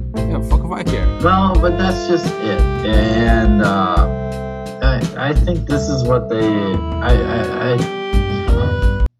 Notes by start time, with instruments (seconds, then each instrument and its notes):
Already playing: reed electric piano A3 E4 G4 C5, tenor saxophone C4
0.14 fingered electric bass A1, reed electric piano A3 E4 G4 C5, closed hi-hat, low conga
0.51 fingered electric bass C2, kick, closed hi-hat, muted conga
0.84 fingered electric bass G#1, reed electric piano G#3 F#4 A#4 C5, tenor saxophone D#4, snare, closed hi-hat, high conga
1.03 kick
1.20 fingered electric bass F#1, closed hi-hat, high conga
1.53 fingered electric bass G1, reed electric piano G3 F4 A4 A#4 E5, kick, closed hi-hat
1.58 tenor saxophone F4
1.62 reed electric piano B4
1.89 closed hi-hat, muted conga
2.23 tenor saxophone G4, snare, closed hi-hat, high conga
2.59 fingered electric bass C2, kick, closed hi-hat, muted conga, low conga
2.75 snare, low conga
2.87 reed electric piano G3, tenor saxophone E4
2.92 fingered electric bass B1, reed electric piano F4 A4 B4 E5, tenor saxophone F4, kick, closed hi-hat, muted conga
3.27 fingered electric bass D2, kick, closed hi-hat, muted conga
3.45 kick
3.62 tenor saxophone E4, snare, closed hi-hat, high conga
3.96 fingered electric bass C2, reed electric piano C3 G3 A4 E5, tenor saxophone C4, kick, closed hi-hat, high conga
4.32 closed hi-hat
4.66 closed hi-hat, muted conga
4.83 kick
5.01 snare, closed hi-hat, high conga
5.35 fingered electric bass A1, kick, closed hi-hat, muted conga, low conga
5.54 snare
5.69 fingered electric bass D2, reed electric piano C3 G3 A4 E5, closed hi-hat, muted conga, low conga
6.05 fingered electric bass C2, closed hi-hat, muted conga
6.40 tenor saxophone E4, snare, high conga
6.74 fingered electric bass D#2, mid tom, high conga
6.92 floor tom
7.07 fingered electric bass E2, reed electric piano E3 G3 B3 D5, tenor saxophone F#4, kick, closed hi-hat
7.44 closed hi-hat, muted conga
7.78 tenor saxophone G4, snare, closed hi-hat, high conga
8.13 fingered electric bass G2, kick, closed hi-hat, muted conga, low conga
8.30 low conga
8.46 fingered electric bass E2, reed electric piano E3 B3 G4 D5, tenor saxophone B4, kick, closed hi-hat, muted conga
8.82 fingered electric bass G2, kick, closed hi-hat, muted conga
9.00 kick